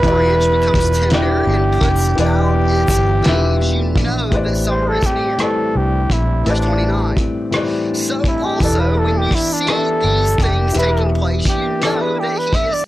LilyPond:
<<
  \new Staff \with { instrumentName = "Flugelhorn" } { \time 6/8 \key a \minor \tempo 4. = 56 b'4. g'4. | g'2~ g'8 r8 | r8 c''16 a'16 g'8 a'8 g'8 e'8 | d'4 r4. e'16 g'16 |
a'16 b'16 a'16 g'16 e'16 d'16 a'4 g'8 | b'8 r8 g'8 a'16 b'16 g'16 b'16 e''16 d''16 | }
  \new Staff \with { instrumentName = "Grand piano" } { \time 6/8 \key a \minor <e e' g' b' d''>4 r8 <e e' fis' g' b' d''>4 r8 | <e e' g' b' d''>4 r8 <e e' f' g' b' e''>4 r8 | <a, e g' b' c'' d''>4 r8 <a, e g' b' c'' d''>4 r8 | <a, e g' b' c'' d''>4 r8 <a, e g' b' c'' d''>4 r8 |
<e e' g' b' d''>4 r8 <e e' g' b' d'' e''>4 r8 | <e e' g' b' e''>4 r8 <e e' g' b' d''>4 r8 | }
  \new Staff \with { instrumentName = "Clean electric guitar" } { \time 6/8 \key a \minor e8 b8 f'16 g'16 d'8 b8 d'8 | e8 b8 g'8 d'8 b8 d'8 | a,8 g8 c'8 g8 d'8 c'8 | a,8 g8 c'8 g8 d'8 c'8 |
e8 b8 d'8 b8 g'8 d'8 | e8 b8 d'8 b8 g'8 d'8 | }
  \new Staff \with { instrumentName = "Fingered electric bass" } { \clef bass \time 6/8 \key a \minor e,,4 e,,4 g,,8 f,,8 | e,,4 g,,8 e,,4 bes,,8 | a,,4 r4 c,8 bes,,8 | a,,4 r2 |
e,,4 r4 g,,8 f,,8 | e,,4 r2 | }
  \new DrumStaff \with { instrumentName = "Drums" } \drummode { \time 6/8 <hh bd>4 <hh bd>8 <hh sn>4 <hh bd>8 | hh4 <hh bd>8 <hh sn>4 <hh bd>8 | <hh bd>4 <hh bd>8 <hh ss>4 <hh bd>8 | hh4 <hh bd>8 <hh ss>4 <hh bd>8 |
<hh bd>4 <hh bd>8 <hh ss>4 <hh bd>8 | hh4 <hh bd>8 <hh ss>4 <hh bd>8 | }
>>